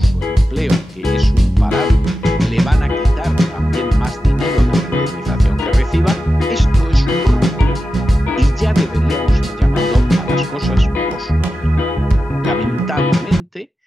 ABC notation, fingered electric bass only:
X:1
M:4/4
L:1/16
Q:"Swing 16ths" 1/4=89
K:Db
V:1 name="Fingered electric bass" clef=bass
G,,, z2 _C,, z2 D,,2 G,, A,, z D,, z A,,, B,,, C,, | D,, z2 E,, z E,, z D,, z D, z _C, z D, z _C,, | D,, z2 E,, z E,, z D,, z D, z _C, z D, z _C,, | D,, z2 E,, z E,, z D,, z D, z _C, z D, z _C,, |
D,, z2 E,, z E,, z D,, z D, z _C, z D, z G,,, |]